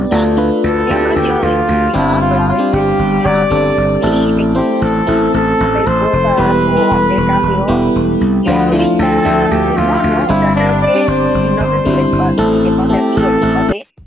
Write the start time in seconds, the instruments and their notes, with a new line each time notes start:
Already playing: fm electric piano B3 D4 G4 B4 D5
0.11 slap bass D2, fm electric piano A3 D4 F4 A4
0.37 fm electric piano A3 D4 F4 B4
0.64 slap bass D2, flugelhorn A4
0.89 slap bass D2, fm electric piano A3 D4 F4 G4
1.16 slap bass D2, flugelhorn G4
1.42 slap bass D2, flugelhorn F4
1.68 slap bass D2
1.93 slap bass G1, fm electric piano G3 C4 D4 G4, flugelhorn E4
2.21 flugelhorn F4
2.48 flugelhorn F4
2.58 fm electric piano G3 C4 D4 G4
2.73 slap bass G1, flugelhorn G4
2.99 slap bass G1
3.25 slap bass G1, flugelhorn D5
3.50 slap bass G1, fm electric piano G3 C4 D4 A4
3.77 slap bass G1
4.02 slap bass A1, fm electric piano A3 C4 E4 A4
4.55 fm electric piano A3 C4 E4 C5, flugelhorn G4
4.81 slap bass A1, flugelhorn A4
5.07 slap bass A1, fm electric piano A3 C4 E4 A4
5.34 slap bass A1, flugelhorn A4
5.60 slap bass A1
5.86 slap bass A1, flugelhorn C5
6.13 slap bass F1
6.37 slap bass E1, fm electric piano G3 B3 E4 G4, flugelhorn B4
6.76 fm electric piano G3 B3 E4 A4
6.91 slap bass E1
7.17 slap bass E1
7.43 slap bass E1
7.68 slap bass E1, fm electric piano G3 B3 E4 G4
7.95 slap bass E1
8.21 slap bass C2
8.46 slap bass D2, fm electric piano F3 A3 D4 F4
8.72 fm electric piano F3 A3 D4 E4
8.79 fm electric piano F4
8.99 slap bass D2, flugelhorn A4
9.24 slap bass D2, fm electric piano F3 A3 D4 E5
9.51 slap bass D2, flugelhorn G4
9.77 slap bass D2, flugelhorn F4
10.04 slap bass D2
10.29 slap bass G1, fm electric piano G3 C4 D4 G4, flugelhorn E4
10.56 flugelhorn D4
10.82 flugelhorn D5
10.94 fm electric piano G3 C4 D4 G4
11.07 slap bass G1, flugelhorn C5
11.34 slap bass G1
11.60 slap bass G1, flugelhorn C5
11.85 slap bass G1, fm electric piano G3 C4 D4 E4
12.12 slap bass G1
12.38 slap bass A1, fm electric piano A3 C4 E4 A4
12.89 fm electric piano A3 C4 E4 A4, flugelhorn G4
13.17 slap bass A1, flugelhorn A4
13.41 slap bass A1, fm electric piano A3 C4 E4 A4
13.68 slap bass A1, flugelhorn A4